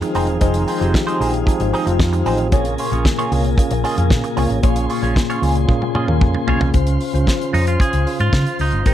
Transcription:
Already playing: D#3 F3 G#3 C4 D#4 F4 G#4 A#4
0.02 muted clean electric guitar stroke, closed hi-hat
0.14 F1 F3 C4 D#4 G#4 C5, open hi-hat
0.27 E1, muted clean electric guitar stroke, closed hi-hat
0.40 F1 F3 C4 D#4 G#4 C5, kick, closed hi-hat
0.54 closed hi-hat
0.67 C4 D#4 G#4 C5, open hi-hat
0.80 F1 F3 C4 D#4 G4 G#4 C5, closed hi-hat
0.94 muted clean electric guitar stroke, kick, snare
1.07 C4 D#4 G#4 C5, closed hi-hat
1.19 A#1 F3 C4 D#4 G#4 C5, open hi-hat
1.34 muted clean electric guitar stroke, closed hi-hat
1.46 F3 C4 D#4 G#4, kick, closed hi-hat
1.60 G#1, muted clean electric guitar stroke, closed hi-hat
1.74 C4 D#4 G#4 D#5, open hi-hat
1.85 F1 F3 C4 D#4 F4, muted clean electric guitar stroke, closed hi-hat
1.99 F2, kick, snare
2.13 G4 D#5, muted clean electric guitar stroke, closed hi-hat
2.26 A1 C4 D#4 G#4 C5, open hi-hat
2.38 C4 G#4, muted clean electric guitar stroke, closed hi-hat
2.52 A#1 A#2 C#3 A#3 C#4 F4 G#4 C#5, kick, closed hi-hat
2.65 closed hi-hat
2.78 C#4 F4 G#4 C#5, open hi-hat
2.91 A#1 A#2 A#3 C#4 F4 G#4 C#5, closed hi-hat
3.05 kick, snare
3.19 C#4 F4 G#4 C#5, closed hi-hat
3.31 C2 A#2 A#3 C#4 F4 G#4 C#5, open hi-hat
3.44 muted clean electric guitar stroke, closed hi-hat
3.58 A#2 A#3 C#4 G#4, muted clean electric guitar stroke, kick, closed hi-hat
3.71 A#1, muted clean electric guitar stroke, closed hi-hat
3.84 C#4 F4 G#4 D#5, open hi-hat
3.96 F2 A#2 A#3 C#4 G#4, muted clean electric guitar stroke, closed hi-hat
4.10 A#2, kick, snare
4.24 muted clean electric guitar stroke, closed hi-hat
4.36 C2 A#2 A#3 C#4 F4 G#4 C#5, open hi-hat
4.50 A1, muted clean electric guitar stroke, closed hi-hat
4.62 A#1 A#2 A#3 C#4 F4 G#4 C5 C#5, kick, closed hi-hat
4.76 closed hi-hat
4.89 C#4 F4 G#4 C#5, open hi-hat
5.02 A#1 A#2 A#3 C#4 F4 G#4 C#5, closed hi-hat
5.16 kick, snare
5.30 C#4 F4 G#4 C#5, closed hi-hat
5.41 C#2 A#2 A#3 C#4 F4 G#4 C#5, open hi-hat
5.55 muted clean electric guitar stroke, closed hi-hat
5.67 A#2 A#3 C#4 G#4, kick, high tom
5.82 muted clean electric guitar stroke, high tom
5.95 A#2 C#4 F4 G#4 D#5, mid tom
6.07 D#2 A#2 A#3 C#4 A#4, muted clean electric guitar stroke, mid tom
6.21 F2, kick, mid tom
6.34 muted clean electric guitar stroke, mid tom
6.47 B1 A#2 A#3 C#4 F4 G#4 C#5, floor tom
6.61 C2, muted clean electric guitar stroke, floor tom
6.73 C#2 C#3 C#4 F4 C5, kick, closed hi-hat
6.87 closed hi-hat
7.01 open hi-hat
7.13 C#2 C#3 C#4 F4 C5, closed hi-hat
7.27 kick, snare
7.42 closed hi-hat
7.52 F2 C#3 C#4 D#4 F4 C5, open hi-hat
7.67 F4, closed hi-hat
7.80 G#4, kick, closed hi-hat
7.93 C#2, closed hi-hat
8.06 C#3 C#4 F4 C5, open hi-hat
8.20 G#2 F4, closed hi-hat
8.33 C#3, kick, snare
8.46 closed hi-hat
8.59 C#2 D#4, open hi-hat
8.72 G1, closed hi-hat
8.85 G#1 C3 G#3 A#3 D#4 G4 A#4 C5, kick, closed hi-hat

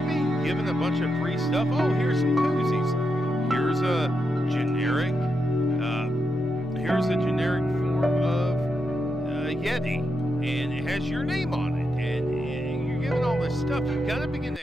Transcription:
Already playing: D2 B2 E3 A3 D4 F#4
1.79 F#4
2.37 C#6
3.51 E6
4.64 D2
6.89 F#3 E5
8.03 D5
13.11 B4
13.79 B2

